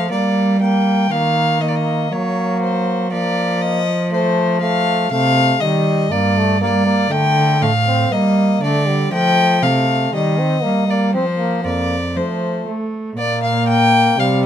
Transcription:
0.00 0.12 F3 medium
0.10 1.11 G3 medium
0.10 0.60 A#3 medium
0.10 0.60 D5 medium
0.61 1.10 A#3 soft
0.61 1.13 G5 medium
1.11 2.10 D#3 medium
1.11 1.60 A#3 medium
1.11 1.62 F5 medium
1.61 2.10 A#3 medium
1.61 1.70 D#5 medium
1.69 1.77 D5 medium
1.75 2.14 D#5 medium
2.12 3.14 F#3 medium
2.12 3.10 A#3 medium
2.12 2.61 C#5 medium
2.62 3.11 C5 medium
3.11 5.12 F3 medium
3.11 3.82 A#3 medium
3.11 3.64 D5 medium
3.62 4.12 D#5 medium
4.12 4.59 A3 medium
4.12 4.61 C5 medium
4.61 5.10 A3 medium
4.61 5.10 F5 medium
5.11 5.59 C3 medium
5.11 5.63 A3 medium
5.11 5.62 F5 loud
5.60 6.11 D#3 medium
5.60 6.12 G3 medium
5.60 6.13 D#5 medium
6.11 6.63 G2 medium
6.11 6.39 A#3 medium
6.11 6.62 D5 medium
6.38 6.61 A3 medium
6.61 7.10 G3 medium
6.61 6.86 A#3 medium
6.61 7.13 D5 medium
6.86 7.09 A#3 medium
7.10 7.63 D3 medium
7.10 7.60 A3 medium
7.10 7.63 G5 medium
7.61 8.11 A2 medium
7.61 7.72 A3 medium
7.61 8.14 F5 medium
7.87 8.14 C4 medium
8.11 8.61 G3 medium
8.11 8.64 A#3 medium
8.11 8.62 D#5 medium
8.62 9.11 D3 medium
8.62 8.89 A3 medium
8.62 9.12 D5 medium
8.88 9.11 G3 medium
9.12 9.64 F3 medium
9.12 9.62 A3 medium
9.12 9.64 G5 loud
9.62 10.13 C3 medium
9.62 10.15 A3 medium
9.62 10.13 F5 medium
10.14 10.63 D#3 medium
10.14 10.40 G3 medium
10.14 10.92 D#5 medium
10.39 10.64 C4 medium
10.63 11.16 G3 medium
10.63 10.87 A#3 medium
10.88 11.13 A#3 medium
10.88 11.14 D5 medium
11.14 11.66 F3 medium
11.14 11.26 C4 soft
11.14 11.64 C5 medium
11.38 11.63 A#3 soft
11.63 12.17 F2 medium
11.63 11.96 A#3 soft
11.63 12.18 D5 medium
12.14 12.67 F3 medium
12.14 12.88 A3 soft
12.14 12.67 C5 medium
12.67 13.17 A3 soft
13.17 14.15 A#2 medium
13.17 14.20 A#3 medium
13.17 13.42 D5 medium
13.43 13.67 F5 medium
13.68 14.21 G5 loud
14.18 14.46 C3 medium
14.18 14.46 G3 medium
14.18 14.44 F5 medium

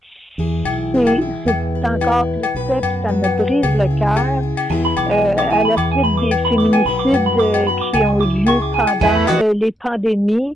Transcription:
0.38 0.61 E2 medium
0.38 2.51 E3 medium
0.38 0.93 G#4 soft
0.64 1.32 B1 medium
0.64 1.20 E4 soft
0.64 low agogo medium
0.94 1.99 G#3 medium
0.94 1.75 G#4 soft
1.07 low agogo medium
1.21 2.00 E4 soft
1.45 2.36 E2 medium
1.45 2.51 B2 medium
1.45 low agogo medium
1.75 2.52 B4 soft
2.00 2.51 G#3 medium
2.00 2.52 E4 medium
2.00 low agogo medium
2.43 low agogo medium
2.54 2.77 B1 medium
2.54 3.60 B2 medium
2.54 3.08 B4 medium
2.82 3.49 F#2 medium
2.82 3.36 F#4 medium
2.82 low agogo medium
3.08 3.62 F#3 medium
3.08 3.60 B4 soft
3.24 low agogo medium
3.38 3.60 F#4 medium
3.63 4.52 C#2 medium
3.63 4.69 C#3 medium
3.63 4.14 G#4 medium
3.63 low agogo medium
3.91 4.42 E4 soft
4.15 4.67 G#3 medium
4.15 4.70 G#4 medium
4.15 low agogo medium
4.43 4.67 E4 medium
4.57 low agogo medium
4.70 4.92 E2 medium
4.70 6.82 E3 medium
4.70 5.20 G#3 soft
4.70 6.59 B3 medium
4.70 4.95 E4 medium
4.70 5.22 G#4 medium
4.70 muted clean electric guitar stroke medium
4.85 4.96 B5 medium
4.96 5.64 B1 medium
4.96 5.49 E4 soft
4.96 5.10 D6 medium
4.96 low agogo medium
5.11 5.22 G#5 medium
5.22 6.30 G#3 medium
5.22 6.04 G#4 medium
5.38 5.50 D6 medium
5.38 low agogo medium
5.50 6.31 E4 medium
5.50 5.63 G#5 medium
5.65 5.76 B5 medium
5.76 6.67 E2 medium
5.76 6.82 B2 medium
5.76 5.90 D6 medium
5.76 low agogo medium
5.92 6.03 G#5 medium
6.04 6.82 B4 soft
6.04 6.16 B5 medium
6.17 6.29 D6 medium
6.31 6.83 E4 medium
6.31 low agogo medium
6.45 6.56 B5 medium
6.58 6.86 B3 medium
6.58 6.70 D6 medium
6.73 6.84 G#5 medium
6.73 low agogo medium
6.85 7.08 B1 medium
6.85 7.90 B2 medium
6.85 7.38 F#3 medium
6.85 7.91 D#4 medium
6.85 7.39 B4 medium
6.85 6.98 B5 medium
6.85 muted steel-string acoustic guitar stroke medium
6.99 7.11 D6 medium
7.12 7.80 F#2 medium
7.12 7.67 F#4 soft
7.12 7.24 F#5 medium
7.12 low agogo medium
7.26 7.37 B5 medium
7.39 7.93 F#3 medium
7.39 7.90 B4 soft
7.39 7.52 D6 medium
7.54 7.65 F#5 medium
7.54 low agogo medium
7.67 7.91 F#4 medium
7.67 7.79 B5 medium
7.81 7.92 D6 medium
7.94 8.83 C#2 medium
7.94 8.99 C#3 medium
7.94 8.48 G#4 medium
7.94 8.06 G#5 medium
7.94 low agogo medium
8.09 muted clean electric guitar stroke medium
8.21 8.72 E4 soft
8.21 8.33 D6 medium
8.47 8.98 G#3 medium
8.47 9.41 G#4 medium
8.47 8.60 C#6 medium
8.47 low agogo medium
8.62 8.73 D6 medium
8.73 8.97 E4 soft
8.73 8.86 G#5 medium
8.87 low agogo medium
9.00 9.23 E2 medium
9.00 9.41 E3 medium
9.00 9.41 G#3 soft
9.00 9.41 B3 medium
9.00 9.30 E4 medium
9.00 9.30 B4 medium
9.00 9.13 G#5 medium
9.00 kick medium
9.00 crash medium
9.00 muted conga soft
9.15 9.26 B5 medium
9.27 9.41 E3 medium
9.27 9.41 E4 soft
9.27 9.41 F#4 medium
9.27 9.41 D#5 medium
9.27 9.40 D6 medium
9.27 cross-stick medium
9.27 closed hi-hat soft
9.27 muted conga soft
9.27 low agogo medium

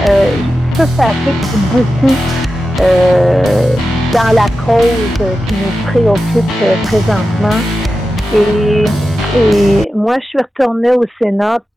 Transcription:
0.03 0.35 E1 medium
0.03 0.35 E2 medium
0.03 0.36 B2 loud
0.03 0.37 E3 medium
0.03 kick loud
0.03 open hi-hat soft
0.37 0.68 E1 medium
0.37 0.69 E2 medium
0.37 0.69 B2 medium
0.71 1.02 E1 medium
0.71 1.03 E2 medium
0.71 1.03 B2 medium
0.71 open hi-hat soft
0.76 1.05 E2 medium
0.76 1.06 B2 medium
1.05 1.37 E2 medium
1.05 1.36 E2 medium
1.05 1.38 B2 medium
1.05 1.39 E3 medium
1.09 1.40 B2 medium
1.09 1.41 E3 loud
1.39 1.70 D2 medium
1.39 1.71 E2 medium
1.39 1.71 B2 medium
1.43 1.73 E2 medium
1.43 snare loud
1.43 open hi-hat medium
1.72 2.04 D2 medium
1.72 2.05 E2 medium
1.72 2.05 B2 medium
1.78 2.07 E2 medium
1.78 2.07 B2 medium
2.07 2.38 E1 medium
2.07 2.40 E2 medium
2.07 2.41 B2 loud
2.07 2.41 E3 loud
2.07 open hi-hat medium
2.12 2.43 E3 loud
2.27 snare soft
2.42 2.73 E2 medium
2.42 2.74 B2 medium
2.42 kick medium
2.74 3.07 E1 medium
2.74 3.08 E2 medium
2.74 3.08 B2 medium
2.74 3.09 E3 loud
2.74 kick loud
2.79 open hi-hat medium
3.09 3.40 D2 medium
3.09 3.41 E2 medium
3.09 3.41 B2 medium
3.45 3.74 D2 medium
3.45 3.76 E2 medium
3.45 3.76 B2 medium
3.45 open hi-hat medium
3.77 4.07 E1 medium
3.77 4.10 E2 medium
3.77 4.09 B2 medium
3.77 4.11 E3 medium
4.11 4.41 G#1 medium
4.11 4.43 E2 medium
4.11 4.43 B2 medium
4.11 snare loud
4.11 open hi-hat medium
4.45 4.76 D2 medium
4.45 4.77 E2 medium
4.45 4.77 B2 medium
4.45 kick medium
4.79 5.08 B1 medium
4.79 5.12 E2 medium
4.79 5.13 B2 loud
4.79 5.13 E3 loud
4.79 open hi-hat medium
5.14 5.44 G#1 medium
5.14 5.45 E2 medium
5.14 5.46 B2 medium
5.14 kick medium
5.49 5.78 A1 loud
5.49 5.81 A2 medium
5.49 5.81 E3 loud
5.49 5.81 A3 loud
5.49 kick loud
5.49 open hi-hat soft
5.81 6.10 A1 medium
5.81 6.13 A2 medium
5.81 6.14 E3 medium
6.15 6.44 A1 medium
6.15 6.47 A2 medium
6.15 6.47 E3 medium
6.15 open hi-hat soft
6.48 6.81 A2 medium
6.48 6.78 A2 medium
6.48 6.81 E3 loud
6.48 6.81 A3 medium
6.82 7.11 F#1 medium
6.82 7.14 A2 medium
6.82 7.14 E3 medium
6.82 snare loud
6.82 open hi-hat medium
7.16 7.46 F#2 medium
7.16 7.48 A2 medium
7.16 7.48 E3 medium
7.49 7.79 A1 medium
7.49 7.82 A2 medium
7.49 7.82 E3 loud
7.49 7.83 A3 medium
7.49 open hi-hat medium
7.83 8.14 F#1 medium
7.83 8.14 A2 medium
7.83 8.15 E3 medium
7.83 kick medium
8.17 8.47 G1 medium
8.17 8.49 G2 medium
8.17 8.50 D3 loud
8.17 8.50 G3 loud
8.17 kick loud
8.17 open hi-hat medium
8.50 8.79 E2 medium
8.50 8.82 G2 medium
8.50 8.82 D3 medium
8.84 9.13 E2 medium
8.84 9.17 G2 medium
8.84 9.16 D3 medium
8.84 open hi-hat medium
9.19 9.48 G1 medium
9.19 9.51 G2 medium
9.19 9.51 D3 medium
9.19 9.52 G3 medium
9.52 9.81 B1 medium
9.52 9.83 G2 medium
9.52 9.84 D3 medium
9.52 snare loud
9.52 open hi-hat medium

